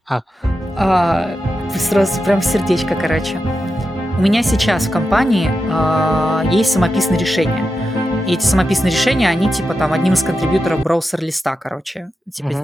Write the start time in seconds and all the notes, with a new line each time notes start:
0.43 F1 F2 G#3 C4 G#4 F5, taiko
0.60 F2 C4
0.77 F1 F2 C4
0.94 F2 C4
1.11 F1 F2 C4
1.44 F1 F2 C4, taiko
1.61 F2 C4
1.77 F1 F2 C4
1.93 F2 C4
2.10 F1 F2 C4
2.27 F2 C4
2.44 F1 F2 C4
2.60 F2 C4
2.77 F1 F2 C4
2.94 F2 C4
3.11 F1 F2 C4
3.44 F1 F2 C4
3.61 F2 C4
3.78 F1 F2 C4
3.95 F2 C4
4.11 F1 F2 C4
4.27 F2 C4
4.44 A1 A2 A3 C4 A4 E5, taiko
4.62 A2 C4
4.78 A1 A2 C4
4.94 A2 C4
5.11 A1 A2 C4
5.44 A1 A2 C4, taiko
5.60 A2 C4
5.77 A1 A2 C4
5.94 A2 C4
6.10 A1 A2 C4
6.27 A2 C4
6.43 A1 A2 C4
6.60 A2 C4
6.77 A1 A2 C4
6.93 A2 C4
7.10 A1 A2 C4
7.43 A1 A2 C4
7.61 A2 C4
7.77 A1 A2 C4
7.94 A2 C4
8.11 A1 A2 C4
8.29 A2 C4
8.43 C2 C3 G3 C4 E4 G4 E5, taiko
8.62 C3 C4
8.78 C2 C3 C4
8.93 C3 C4
9.10 C2 C3 C4
9.43 C2 C3 C4
9.60 C3 C4
9.76 C2 C3 C4
9.93 C3 C4
10.09 C2 C3 C4
10.25 C3 C4
10.41 C2 C3 C4
10.58 C3 C4
10.76 C2 C3 C4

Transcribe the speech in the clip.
А, А, сразу прям сердечко, короче. У меня сейчас в компании а, есть самописные решения. И эти самописные решения, они типа там одним из контрибьюторов браузер-листа, короче, типа Мгм.